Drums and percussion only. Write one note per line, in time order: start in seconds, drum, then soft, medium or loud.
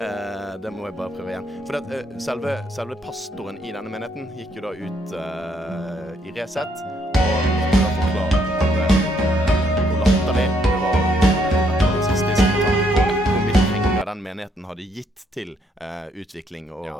7.14 kick loud
7.14 floor tom loud
7.14 crash loud
7.44 floor tom medium
7.73 kick loud
7.73 snare loud
7.73 floor tom medium
7.73 tambourine loud
8.02 floor tom medium
8.31 kick loud
8.31 floor tom medium
8.61 floor tom medium
8.90 kick loud
8.90 snare loud
8.90 floor tom medium
8.90 tambourine loud
9.19 floor tom medium
9.48 kick loud
9.48 floor tom loud
9.77 floor tom medium
10.06 kick loud
10.06 snare loud
10.06 floor tom medium
10.06 tambourine loud
10.35 floor tom medium
10.64 kick loud
10.64 floor tom medium
10.93 floor tom loud
11.22 kick loud
11.22 snare loud
11.22 floor tom medium
11.22 tambourine loud
11.51 floor tom medium
11.80 kick loud
11.80 floor tom medium
12.09 floor tom medium
12.38 kick loud
12.38 snare loud
12.38 floor tom medium
12.38 tambourine loud
12.67 floor tom loud
12.96 kick loud
12.96 floor tom medium
13.26 floor tom loud
13.54 kick loud
13.54 snare loud
13.54 floor tom loud
13.54 tambourine loud
13.84 floor tom medium